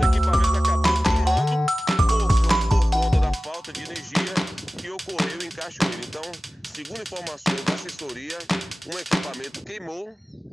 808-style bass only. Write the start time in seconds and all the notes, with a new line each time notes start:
0.02 D2
0.33 D2
1.06 D2
1.37 D3
1.99 A1
2.30 A1
2.71 A1
3.13 F#1